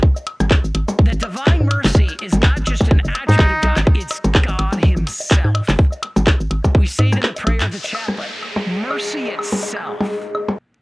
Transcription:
0.03 kick loud
0.16 low woodblock soft
0.16 shaker soft
0.27 closed hi-hat loud
0.27 high woodblock medium
0.40 0.57 G#1 loud
0.40 closed hi-hat soft
0.40 percussion blips medium
0.40 high woodblock medium
0.40 shaker soft
0.51 kick loud
0.51 clap medium
0.51 low woodblock soft
0.64 0.72 G#1 medium
0.64 shaker soft
0.75 0.85 G#1 medium
0.75 closed hi-hat medium
0.75 high woodblock soft
0.88 percussion blips medium
0.88 low woodblock soft
0.88 shaker soft
0.99 kick loud
1.12 1.20 G#1 loud
1.12 shaker soft
1.23 closed hi-hat medium
1.23 high woodblock medium
1.23 low woodblock soft
1.36 shaker medium
1.47 kick loud
1.47 clap medium
1.60 1.77 G#2 medium
1.60 low woodblock soft
1.71 closed hi-hat medium
1.71 high woodblock medium
1.84 1.92 F#1 loud
1.84 clap medium
1.84 percussion blips medium
1.84 shaker medium
1.95 kick loud
1.95 low woodblock soft
2.08 high woodblock medium
2.08 shaker soft
2.19 closed hi-hat medium
2.19 high woodblock soft
2.33 2.49 G#1 loud
2.33 closed hi-hat soft
2.33 percussion blips medium
2.33 low woodblock soft
2.33 shaker medium
2.43 kick loud
2.43 clap medium
2.57 2.64 G#1 medium
2.57 shaker soft
2.67 2.77 G#1 medium
2.67 closed hi-hat medium
2.67 high woodblock medium
2.67 low woodblock soft
2.80 kick medium
2.80 percussion blips medium
2.80 shaker medium
2.91 3.01 G#1 loud
2.91 kick loud
2.91 high woodblock medium
3.04 3.12 F#1 loud
3.04 low woodblock soft
3.04 shaker soft
3.15 closed hi-hat medium
3.15 high woodblock medium
3.28 3.36 G#2 loud
3.28 3.76 D#4 loud
3.28 percussion blips medium
3.28 shaker medium
3.39 3.49 G#1 loud
3.39 kick loud
3.39 clap medium
3.39 low woodblock soft
3.63 3.73 B1 loud
3.63 closed hi-hat medium
3.63 high woodblock soft
3.76 3.84 G#1 loud
3.76 clap medium
3.76 high woodblock medium
3.76 low woodblock soft
3.76 shaker medium
3.87 kick loud
4.00 shaker soft
4.11 closed hi-hat medium
4.11 high woodblock medium
4.11 low woodblock soft
4.24 4.41 G#1 loud
4.24 closed hi-hat soft
4.24 percussion blips medium
4.24 shaker medium
4.35 kick loud
4.35 clap loud
4.48 4.56 G#1 medium
4.48 low woodblock soft
4.48 shaker soft
4.59 4.69 G#1 medium
4.59 closed hi-hat medium
4.59 high woodblock medium
4.72 percussion blips medium
4.72 shaker medium
4.83 kick loud
4.83 low woodblock soft
4.97 5.04 G#1 medium
4.97 shaker soft
5.07 closed hi-hat medium
5.07 high woodblock soft
5.20 low woodblock soft
5.20 shaker medium
5.31 kick loud
5.31 clap medium
5.44 5.61 G#2 medium
5.44 high woodblock medium
5.55 closed hi-hat medium
5.55 high woodblock medium
5.55 low woodblock soft
5.68 5.76 F#1 loud
5.68 clap medium
5.68 percussion blips medium
5.68 shaker medium
5.79 kick loud
5.92 low woodblock soft
5.92 shaker soft
6.03 closed hi-hat medium
6.03 high woodblock medium
6.16 6.33 G#1 loud
6.16 closed hi-hat soft
6.16 percussion blips loud
6.16 shaker medium
6.27 kick loud
6.27 clap medium
6.27 high woodblock medium
6.27 low woodblock soft
6.40 6.48 G#1 medium
6.40 shaker soft
6.51 6.61 G#1 medium
6.51 closed hi-hat medium
6.51 high woodblock soft
6.64 kick medium
6.64 percussion blips loud
6.64 low woodblock soft
6.64 shaker medium
6.75 kick loud
6.89 shaker soft
6.99 7.17 G#2 medium
6.99 closed hi-hat medium
6.99 high woodblock medium
6.99 low woodblock soft
7.13 percussion blips medium
7.13 high woodblock medium
7.13 shaker medium
7.23 clap medium
7.36 closed hi-hat soft
7.36 low woodblock soft
7.36 shaker soft
7.47 7.62 A#1 loud
7.47 closed hi-hat medium
7.47 high woodblock medium
7.61 7.68 G#2 medium
7.61 clap medium
7.61 shaker medium
7.71 10.59 G#4 medium
7.71 downlifter medium
7.84 low woodblock soft
7.95 high woodblock medium
8.09 percussion blips medium
8.09 high woodblock medium
8.19 10.59 D#5 medium
8.19 low woodblock soft
8.43 high woodblock soft
8.56 percussion blips medium
8.56 low woodblock soft
8.91 high woodblock medium
8.91 low woodblock soft
9.28 low woodblock soft
9.39 high woodblock medium
9.52 percussion blips medium
9.63 low woodblock soft
9.76 high woodblock medium
9.87 high woodblock soft
10.00 percussion blips medium
10.00 low woodblock soft
10.35 high woodblock medium
10.35 low woodblock soft
10.48 percussion blips medium

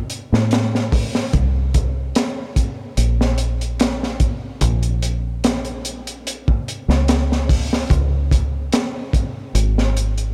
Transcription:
0.10 closed hi-hat medium
0.32 1.30 A2 medium
0.32 snare medium
0.51 snare loud
0.51 closed hi-hat medium
0.75 snare soft
0.92 kick loud
0.92 open hi-hat medium
1.15 snare medium
1.33 2.12 C2 medium
1.33 kick loud
1.33 closed hi-hat medium
1.74 kick medium
1.74 closed hi-hat medium
2.15 snare loud
2.15 closed hi-hat medium
2.56 kick medium
2.56 closed hi-hat medium
2.97 4.58 A#1 medium
2.97 closed hi-hat medium
3.21 snare soft
3.38 closed hi-hat medium
3.61 closed hi-hat soft
3.80 snare loud
3.80 closed hi-hat medium
4.03 snare soft
4.20 kick loud
4.20 closed hi-hat medium
4.61 6.64 A#1 medium
4.61 kick loud
4.61 closed hi-hat loud
4.83 closed hi-hat soft
5.02 closed hi-hat medium
5.44 snare loud
5.44 closed hi-hat medium
5.65 closed hi-hat soft
5.85 closed hi-hat medium
6.07 closed hi-hat medium
6.27 closed hi-hat medium
6.48 kick medium
6.68 closed hi-hat medium
6.88 7.87 C#2 medium
6.88 snare soft
7.08 snare loud
7.08 closed hi-hat medium
7.32 snare soft
7.49 kick loud
7.49 open hi-hat medium
7.73 snare medium
7.90 8.69 C#2 medium
7.90 kick loud
7.90 closed hi-hat medium
8.31 kick medium
8.31 closed hi-hat medium
8.72 snare loud
8.72 closed hi-hat medium
9.13 kick medium
9.13 closed hi-hat medium
9.55 10.33 G#1 medium
9.55 closed hi-hat medium
9.78 snare soft
9.97 closed hi-hat medium
10.18 closed hi-hat soft

